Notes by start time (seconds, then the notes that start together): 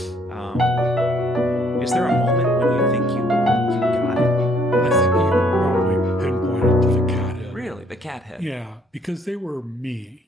Already playing: F#2 F#3 C#4 F#4 A#4
0.55 B2
0.60 F#5
0.77 F#4 D5
0.97 B4 E5
1.18 F#4
1.35 B3 D5
1.56 F#4
1.75 B3
1.91 F#3 F#5
2.09 B2 F5
2.27 F4 C#5
2.44 G#4 D#5
2.62 C#4 B4
2.78 G#3 C#5
2.99 C#4
3.15 F4
3.30 G#3 F5
3.46 A#2 F#5
3.68 E4
3.82 F#4 E5
4.02 C#4
4.16 B2 D5
4.37 F#4
4.55 D4
4.72 B3 B4
4.91 F#2 C#5
5.12 E4 A4
5.31 B3 B4
5.53 F#3 G4
5.73 F#2 A#4
5.97 E4
6.19 F#4
6.43 C#4
6.61 B1 F#2 F#3 B3 D4 F#4 B4